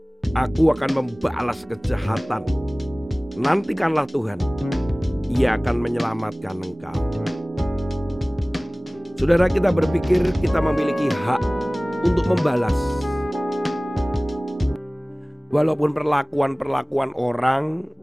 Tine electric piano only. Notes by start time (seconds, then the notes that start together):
0.23 F#3 A#3 B3 D#4 G#4
1.84 D#4 B4
2.02 F4 C#5
2.15 F#4 D#5
2.33 A#4 F#5
2.46 F#3 B3 C#4 D#4 G4
2.55 G#4
4.39 F#3 B3 C#4 D#4 G#4
4.71 F3 C4 D4 E4 A4
5.35 E3 B3 C#4 D#4 G#4
6.94 E3 B3 C#4 D#4 G#4
7.57 F#3 A#3 C#4 D#4 G#4
9.48 F#3 A#3 C#4 D#4 G#4
9.80 E3 A#3 C#4 D#4 F#4
9.89 G4
10.44 F#3 A#3 B3 D#4 G#4
10.76 F#3 A#3 B3 D#4 G#4
11.41 F#3 G#3 B3 D#4 G#4
12.69 F#3 B3 C#4 D#4 G#4
13.33 F#3 B3 C#4 D#4 G#4
13.95 F#3 B3 C#4 D#4 G#4